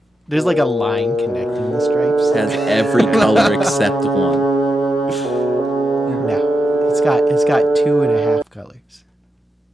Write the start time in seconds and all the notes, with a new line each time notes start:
0.34 B2
0.47 A#2
1.25 B2
1.71 D3
2.33 C#3
5.26 B2
5.60 C#3
6.24 D3